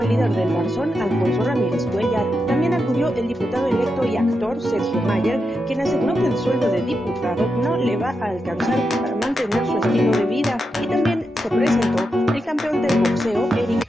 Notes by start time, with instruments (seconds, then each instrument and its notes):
0.03 nylon-string guitar A2 E3 B3 C#4 E4 A4
0.18 nylon-string guitar B3 C#4 E4
0.33 nylon-string guitar E3 B3 C#4 E4 F#4
0.48 nylon-string guitar E3 B3 C#4 E4
0.64 nylon-string guitar E3, muted nylon-string guitar stroke
0.82 nylon-string guitar C#4
0.95 nylon-string guitar G2 F#4
1.10 nylon-string guitar A2 B3 C#4 E4 G4
1.25 nylon-string guitar B2 F#3 B3 D4 F#4
1.40 nylon-string guitar B4
1.55 nylon-string guitar B3 D4 F#4 B4
1.72 nylon-string guitar B3 C#5
1.86 nylon-string guitar F#2, muted nylon-string guitar stroke
2.02 nylon-string guitar B4
2.16 nylon-string guitar F#3 B3 D4 F#4 A4
2.32 nylon-string guitar B3 D4 F#4 G4
2.47 nylon-string guitar B2 F#3 B3 D4 F#4
2.64 nylon-string guitar A3
2.72 nylon-string guitar B3
2.78 nylon-string guitar B3 D4 F#4 A4
2.94 nylon-string guitar F#3 B4
3.09 nylon-string guitar F#2, muted nylon-string guitar stroke
3.40 nylon-string guitar F#3 B3 D4 F#4 A4
3.55 nylon-string guitar B3 D4 F#4 B4
3.70 nylon-string guitar F#2 C#3 F#3 A#3 C#4 F#4 A#4
3.86 nylon-string guitar C#5
4.02 nylon-string guitar F#3 A#3 C#4 F#4 C#5
4.18 nylon-string guitar A#3
4.32 nylon-string guitar F#2, muted nylon-string guitar stroke
4.62 nylon-string guitar F#3 A#3 C#4 F#4 A#4
4.78 nylon-string guitar F#3 A#3 C#4 F#4 B4
4.92 nylon-string guitar A2 E3 A3 B3 C#4 E4 A4
5.05 nylon-string guitar C#5 D5
5.23 nylon-string guitar B3 C#4 E4 C#5
5.40 nylon-string guitar E4
5.54 nylon-string guitar E3, muted nylon-string guitar stroke
5.84 nylon-string guitar E3 G3 B3 C#4 E4 F#4
6.00 nylon-string guitar A3 B3 C#4 E4 G4
6.15 nylon-string guitar B2 F#3 B3 D4 F#4
6.31 nylon-string guitar B4
6.45 nylon-string guitar F#3 B3 D4 F#4 B4
6.61 nylon-string guitar B3 D4 F#4 D5
6.77 nylon-string guitar F#2 B4, muted nylon-string guitar stroke
6.89 nylon-string guitar A4 B4
7.07 nylon-string guitar G4
7.22 nylon-string guitar B3 D4 F#4
7.37 nylon-string guitar B2 F#3 B3 D4 F#4 B4
7.55 nylon-string guitar F#4
7.69 nylon-string guitar F#3 B3 D4 F#4
7.84 nylon-string guitar B3 D4 F#4
8.00 nylon-string guitar F#2, muted nylon-string guitar stroke
8.45 nylon-string guitar B3 D4 F#4 D5
8.59 nylon-string guitar E3 B3 E4 G4
8.67 nylon-string guitar E3 B3 E4 G4
8.71 nylon-string guitar E3 B3 E4 G4
8.76 nylon-string guitar E3 B3 E4 G4
8.91 nylon-string guitar B3 E4 G4, clap
9.22 muted nylon-string guitar stroke, clap
9.37 clap
9.52 nylon-string guitar E3 B3 E4 G4, clap
9.67 nylon-string guitar B3 E4 G4
9.83 nylon-string guitar B2 F#3 A3 D4 F#4
9.89 nylon-string guitar F#3 A3 D4 F#4
9.93 nylon-string guitar F#3 A3 D4 F#4
9.98 nylon-string guitar B2 F#3 A3 D4 F#4
10.12 nylon-string guitar A3 D4 F#4, clap
10.44 muted nylon-string guitar stroke, clap
10.60 clap
10.74 nylon-string guitar F#3 A3 D4 F#4, clap
10.89 nylon-string guitar A3 D4 F#4
11.05 muted nylon-string guitar stroke
11.37 clap
11.51 nylon-string guitar F#3 A#3 C#4 F#4
11.67 nylon-string guitar F#2 C#3 F#3 A#3 C#4 F#4, clap
11.82 clap
11.97 muted nylon-string guitar stroke, clap
12.12 nylon-string guitar F#3 A#3 C#4 F#4
12.28 muted nylon-string guitar stroke
12.59 clap
12.73 nylon-string guitar F#3 A#3 C#4 F#4
12.88 nylon-string guitar F#2 C#3 F#3 A#3 C#4 F#4, clap
13.05 clap
13.19 muted nylon-string guitar stroke, clap
13.35 nylon-string guitar F#3 A#3 C#4 F#4
13.51 nylon-string guitar F#2 C#5, muted nylon-string guitar stroke
13.68 nylon-string guitar C#3 F#3 A#3 C#4 F#4
13.72 nylon-string guitar C#3 F#3 A#3 C#4 F#4 A#4
13.77 nylon-string guitar C#3 F#3 A#3 C#4 F#4